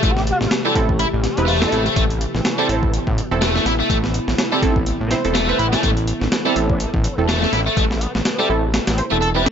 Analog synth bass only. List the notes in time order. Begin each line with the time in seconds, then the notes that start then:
0.03 A1
0.41 A1
0.75 A1
1.13 A1
1.38 E1
1.72 A1
1.96 A1
2.34 A1
2.69 A1
3.07 A1
3.31 E1
3.66 A1
3.90 A1
4.28 A1
4.62 A1
5.00 A1
5.25 E1
5.59 A1
5.83 A1
6.21 A1
6.56 A1
6.94 A1
7.18 E1
7.53 A1
7.77 A1
8.15 A1
8.50 A1
8.88 A1
9.12 E1